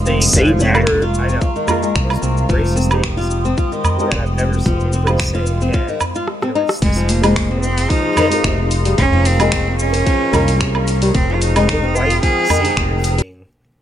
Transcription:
Already playing: F1 G#3 C4 D#4 F4 A#4 F5 C6 D#6
0.06 C4, shaker
0.20 shaker
0.33 F1 F3 A#5 C#6, kick, shaker
0.47 udu, shaker
0.60 C4, shaker
0.73 G#3 A#3 F4, low woodblock, shaker
0.77 A#4
0.87 finger snap, kick, shaker
1.02 F4, shaker
1.14 shaker
1.29 C4, shaker
1.41 F4, kick, shaker
1.56 D#3, shaker
1.67 G#3 A#3 F4 A#4, udu, low woodblock, shaker
1.82 G#3, shaker
1.96 C2, finger snap, kick, shaker
2.10 low woodblock, shaker
2.22 C2 C4, shaker
2.37 shaker
2.49 F1 F3 G5 C6 D#6, kick, shaker
2.64 shaker
2.76 C4, shaker
2.89 G#3 C4 D#4 G4, low woodblock, shaker
2.93 C5
3.04 finger snap, kick, shaker
3.17 F4, shaker
3.31 shaker
3.45 C4, shaker
3.58 F4, kick, shaker
3.72 D#3, shaker
3.84 udu, low woodblock, shaker
3.97 G#3 C4 D#4 G4 A#4, shaker
4.12 F1, finger snap, kick, shaker
4.26 shaker
4.38 C4, shaker
4.53 shaker
4.66 F1 F3 F5, kick, shaker
4.80 udu, shaker
4.93 C4, shaker
5.05 G#3 C4 F4, low woodblock, shaker
5.10 C5
5.20 finger snap, kick, shaker
5.34 F4, udu, shaker
5.46 shaker
5.61 C4, shaker
5.73 F4, kick, shaker
5.88 D#3, shaker
6.01 udu, low woodblock, shaker
6.15 F4, shaker
6.28 cross-stick
6.42 C4, cross-stick
6.55 D#4
6.69 cross-stick
6.82 F1 G#3 G#4 A#4 F5 A#5 C6 D#6, kick, open hi-hat, shaker
6.97 F3
7.08 A#3, open hi-hat, shaker
7.21 G#3 C4 D#4 F4, open hi-hat, low woodblock, shaker
7.25 C5
7.36 finger snap, kick, open hi-hat, shaker
7.51 C4
7.61 C4, shaker
7.78 open hi-hat, shaker
7.90 F3 D#4, kick, open hi-hat, shaker
8.17 D#3, open hi-hat, udu, low woodblock, shaker
8.29 G#3 C4 D#4 F4 A#4, open hi-hat, shaker
8.44 F1 C3, finger snap, kick, shaker
8.71 open hi-hat, shaker
8.85 G3, open hi-hat, shaker
8.98 F1 C#4 G#4 A#4 C#6, kick, open hi-hat, shaker
9.13 F3, udu
9.25 C4, open hi-hat, shaker
9.38 G#3 A#3 F4, open hi-hat, low woodblock, shaker
9.42 A#4
9.52 finger snap, kick, open hi-hat, shaker
9.67 C4
9.79 C#4, shaker
9.94 open hi-hat, shaker
10.06 F3, kick, open hi-hat, shaker
10.31 C2 D#3 G#3 A#3 F4 A#4, open hi-hat, udu, low woodblock, shaker
10.48 open hi-hat, shaker
10.61 C3, finger snap, kick, open hi-hat, shaker
10.75 low woodblock
10.88 open hi-hat, shaker
11.02 G3, open hi-hat, shaker
11.15 F1 C4 G5 D#6, kick, open hi-hat, shaker
11.30 F3
11.34 F4
11.41 D#4, open hi-hat, shaker
11.55 G#3 C4 D#4 G#4, open hi-hat, low woodblock, shaker
11.69 finger snap, kick, open hi-hat, shaker
11.84 C4
11.95 F4, shaker
12.10 open hi-hat, shaker
12.22 F3 G#4, kick, open hi-hat, shaker
12.50 D#3, open hi-hat, udu, low woodblock, shaker
12.62 D#3 G#3 C4 D#4, open hi-hat, shaker
12.66 G5
12.77 F1 C3, finger snap, kick, shaker
13.04 open hi-hat, shaker
13.18 G3, open hi-hat, shaker

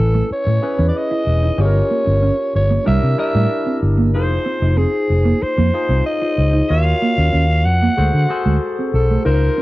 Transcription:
Already playing: C#4 E4 A4 B4 G#5
0.00 A1
0.14 A3
0.31 C#5, muted fingered electric bass stroke
0.47 A2 A3
0.62 C#4 E4 G#4 B4, muted clean electric guitar stroke
0.79 E2 C#4
0.89 D5
0.97 D#5
1.11 E4
1.27 E1, muted clean electric guitar stroke
1.43 D#4
1.58 G1 C#4 F4 G4 G#4 C#5
1.65 A#4
1.75 muted clean electric guitar stroke
1.91 A#3
2.06 G1 C#4
2.23 C#4
2.55 G1 C#5, muted clean electric guitar stroke
2.70 A#3
2.85 C2 G3 D4 E4 G4 A#4 E5
3.03 C3
3.18 D4 E4 G4 A#4 E5, muted clean electric guitar stroke
3.35 A2 G3
3.66 C4
3.83 G1, muted clean electric guitar stroke
3.98 A#3
4.14 F1 D#4 F4 G#4 A#4 C5
4.23 C5
4.30 muted clean electric guitar stroke
4.46 C4
4.62 F1 D#4
4.77 C4 G#4
5.10 F1, muted clean electric guitar stroke
5.25 A#3
5.42 C5, muted fingered electric bass stroke
5.58 F2 A#3
5.74 D#4 F4 G#4 C5, muted clean electric guitar stroke
5.89 C2 C4
6.06 D#5
6.22 F4
6.38 C#2, muted clean electric guitar stroke
6.53 D#4
6.69 D#2 F4 F#4 A#4 C#5 F5
6.85 muted clean electric guitar stroke
7.02 A#3
7.17 D#2 C#4
7.32 D#2 C#4
7.65 F2 F#5, muted clean electric guitar stroke
7.82 A#3
7.97 D2 G#3 F#4 G#4 A4 C5
8.14 D3
8.29 F#4 G#4 A4 C5, muted clean electric guitar stroke
8.45 D2 G#3
8.78 C4
8.94 B1 A4, muted clean electric guitar stroke
9.10 A3
9.25 C#2 D#4 F4 A#4 C5
9.42 muted clean electric guitar stroke
9.58 C#4

